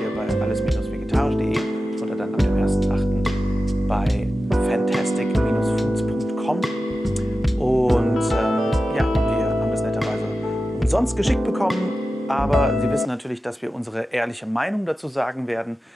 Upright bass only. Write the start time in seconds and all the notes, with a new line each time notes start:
0.14 muted upright bass stroke
0.29 G1
1.14 A1
2.40 G1
4.07 B1
5.35 A1
6.90 muted upright bass stroke
7.05 G1
7.90 A1
9.15 A1
10.82 B1
12.38 G#1
12.53 A1